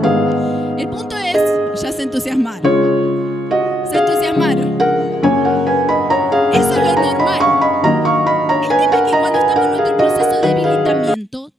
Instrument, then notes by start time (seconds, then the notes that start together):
felt piano
0.03 G#2 D#3 B3 G#4 F5
1.34 G#4 D#5
2.63 C#3 G#3 F4 C#5
3.51 F#4 D#5
3.94 G#4 F5
4.36 C#3 F3 G#3
4.80 A#4 F#5
5.22 F#2 C#3 A#3 C#5 G#5
5.45 A#4 F#5
5.67 B4 G#5
5.89 D#5 B5
6.10 C#5 A#5
6.32 G#4 F5
6.53 F#2 C#3 A#3 A#4 F#5
6.76 B4 G#5
6.97 C#5 A#5
7.19 D#5 B5
7.40 F5 C#6
7.61 D#5 B5
7.83 D#3 F#3 A#3 D#5 A#5
8.05 F5 C#6
8.27 D#5 B5
8.49 C#5 A#5
8.70 B4 G#5
8.92 A#4 F#5
9.13 D#5 A#5
9.34 B4 G#5
9.56 A#4 F#5
9.78 G#4 F5
9.99 F#4 D#5
10.20 A#4 F#5
10.42 D#3 F#3 D#4 B4 F#5
10.64 G#4 F5
10.86 F#4 D#5
11.07 G#4 F5